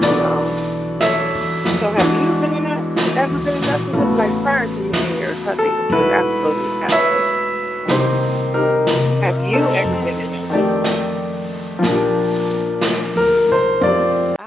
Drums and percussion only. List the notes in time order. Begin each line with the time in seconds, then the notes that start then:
0.02 brush sweep, snare
1.01 brush sweep, snare, hi-hat pedal
1.65 snare
1.98 brush sweep, snare
2.97 brush sweep, snare, hi-hat pedal
3.62 snare
3.95 brush sweep
4.93 brush sweep, snare, hi-hat pedal
5.91 brush sweep
6.89 brush sweep, snare, hi-hat pedal
7.88 brush sweep, snare
8.87 brush sweep, snare, hi-hat pedal
9.85 brush sweep
10.84 brush sweep, snare, hi-hat pedal
11.84 brush sweep, snare
12.81 brush sweep, snare, hi-hat pedal
13.80 brush sweep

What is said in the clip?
you know. So have you been in that ever been in that position? Like prior to meeting your hubby, who was absolutely fabulous. No, have you I ever haven't. been in that situation? No, I haven't. But I